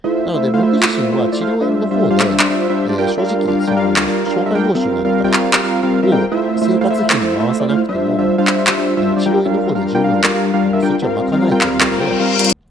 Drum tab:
HH |--------------------------------|--------------------------------|--------------------------------|--------------------------------|
CP |----------------x---------------|------------x---x---------------|----------------x---------------|------------x---x---------------|

HH |--------------------------------|--------------------------------|--------------------------------|----------------------------xxx-|
CP |----------------x---------------|------------x---x---------------|----------------x---------------|------------x---x---------------|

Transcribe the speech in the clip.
なので僕自身は治療院の方で、えー、正直その紹介報酬なんかを生活費に回さなくてもあの治療院の方で十分あのそっちは賄えてるので、